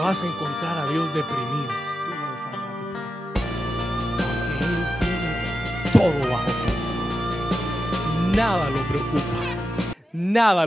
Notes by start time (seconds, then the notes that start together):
Already playing: A#3 G4
0.03 G2 D3 G4 D5
0.45 A#3
0.87 G3
1.29 A#3
1.70 G4
2.12 D4
2.53 G3
2.95 A#3
3.36 A#1 A#2 D3 D5, kick, snare
3.78 A#3, snare
3.99 snare
4.19 F3 G5, snare
4.61 A#3, snare
5.01 G4 F5, kick, snare
5.44 snare
5.64 snare
5.85 F3, snare
6.24 A#3 D#5
6.47 snare
6.64 A#1 D5, kick, snare
6.69 A#2 F4
7.09 A#3, snare
7.30 snare
7.51 F3, snare
7.92 A#3, snare
8.34 G4, kick, snare
8.75 D4, snare
8.96 snare
9.16 F3, snare
9.57 A#3
9.78 snare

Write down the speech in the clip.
vas a encontrar a Dios deprimido. You'll never find God depressed. Porque Él tiene todo bajo control nada lo preocupa. Nada